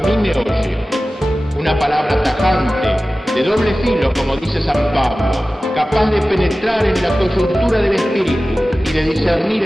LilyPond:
<<
  \new Staff \with { instrumentName = "Soft synth lead" } { \time 4/4 \key a \minor \tempo 4 = 102 d''16 r8 e''16 r8 c''16 r16 a'16 r8 gis'16 r8 a'16 r16 | d''16 r16 c''16 e''16 r8 c''16 r8. b'16 r4 r16 | d''16 r8 e''16 r8 c''16 r16 a'16 r8 gis'16 r8 a'16 r16 | d''16 r16 c''16 e''16 r8 c''16 r8. b'16 r4 r16 | }
  \new Staff \with { instrumentName = "Synth stab" } { \time 4/4 \key a \minor <a c' e' a'>4 r8 <a c' e' a'>8 <a d' f' a'>2 | <a c' e' a'>4 r8 <a c' e' a'>8 <gis b e' gis'>2 | <a c' e' a'>4 r8 <a c' e' a'>8 <a d' f' a'>2 | <a c' e' a'>4 r8 <a c' e' a'>8 <gis b e' gis'>2 | }
  \new Staff \with { instrumentName = "FM bass" } { \clef bass \time 4/4 \key a \minor a,,8. a,,8. r8 d,8. d,16 r8 gis,,8 | a,,8. a,,8. r8 e,,8. e,,8. gis,,8 | a,,8. a,,8. r8 d,8. d,16 r8 gis,,8 | a,,8. a,,8. r8 e,,8. e,,8. gis,,8 | }
  \new DrumStaff \with { instrumentName = "Drums" } \drummode { \time 4/4 <hh bd>8 hh16 bd16 hh8 <hc hh sn>8 <hh bd>8 hh16 <bd ss>16 hh8 <hh bd>16 <hc sn>16 | <hh bd>8 hh16 bd16 hh8 <hc hh sn>8 hh8 hh16 <bd ss>16 <hc hh sn>8 hh8 | <hh bd>8 hh16 bd16 <hh sn>8 hh8 <hh bd>8 hh16 bd16 <hh sn>8 <hh bd>16 <hc sn>16 | <hh bd>8 hh16 bd16 hh8 <hc hh sn>8 hh8 hh16 <bd ss>16 <hc hh sn>8 hh8 | }
>>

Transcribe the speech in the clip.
mí me oye. Una palabra tajante, de doble filo, como dice San Pablo, capaz de penetrar en la coyuntura del espíritu y de discernir